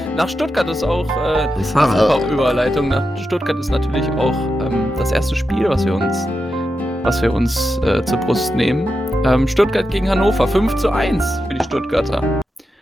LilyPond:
<<
  \new Staff \with { instrumentName = "Grand piano" } { \time 4/4 \key g \minor \tempo 4 = 116 r2 <c'' fis'' a'' c'''>8 <a' d'' fis'' a''>8 r4 | r8 <d' d'' d'''>4 <f' f'' f'''>4 <d' d'' d'''>4 <ees ees' ees''>8 | <ees ees' ees''>4 <g g' g''>8 <c' c'' c'''>4 <g g' g''>4 <f' f'' f'''>8~ | <f' f'' f'''>8 <c' c'' c'''>4 <f' f'' f'''>4 <c' c'' c'''>4 <fis fis' fis''>8 |
<fis fis' fis''>4 <a a' a''>8 <c' c'' c'''>4 <a a' a''>4 <f' f'' f'''>8~ | <f' f'' f'''>8 <d' d'' d'''>4 <f' f'' f'''>4 <d' d'' d'''>4 <ees ees' ees''>8 | }
  \new Staff \with { instrumentName = "Nylon-string guitar" } { \time 4/4 \key g \minor <d a c' fis'>4 <d a c' fis'>4 r4 <d a c' fis'>8 <a c' fis'>8 | <d f bes d' g'>4 <d f bes d' g'>4 r4 <f bes d' g'>8 <f bes d' g'>8 | <c ees g c' g'>4 <c ees g c' g'>4 r4 <ees g c' g'>8 <ees g c' g'>8 | <c f a c' f'>4 <c f a c' f'>4 r4 <f a c' f'>8 <f a c' f'>8 |
<d a c' fis'>4 <d a c' fis'>4 r4 <d a c' fis'>8 <a c' fis'>8 | <d f bes d' g'>4 <d f bes d' g'>4 r4 <f bes d' g'>8 <f bes d' g'>8 | }
  \new Staff \with { instrumentName = "Upright bass" } { \clef bass \time 4/4 \key g \minor d,4. a,,4 a,,8 g,,4~ | g,,4. g,4. c,4~ | c,4. c,4 ees,8 f,4~ | f,4. c,4. d,4~ |
d,4. a,,4 a,,8 g,,4~ | g,,4. d,4. c,4 | }
>>